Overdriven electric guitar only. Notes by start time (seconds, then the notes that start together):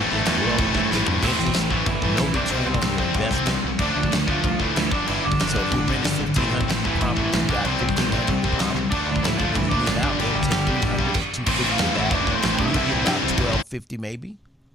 Already playing: A3
0.00 A4
1.24 C4 C5
1.71 E3 E4
1.86 E3 E4
2.35 D4 D5
2.51 C4 C5
2.67 C4 C5
3.80 D4 D5
4.28 F3 F4
4.44 F3 F4
4.59 E3 E4
4.76 E3 E4
4.91 D4 D5
5.08 E3 E4
5.25 D4 D5
6.38 C4 C5
6.85 E3 E4
7.03 E3 E4
7.50 D4 D5
7.65 C4 C5
7.80 C4 C5
8.90 D4 D5
9.23 E3 E4
9.38 F3 F4
9.54 E3 E4
9.68 D4 D5
9.86 D4 D5
10.19 G3 G4
11.48 C4 C5
11.70 F4 F5
11.94 E4 E5
12.10 D4 D5
12.32 C4 C5
12.39 C5
12.44 C4
12.58 E4 E5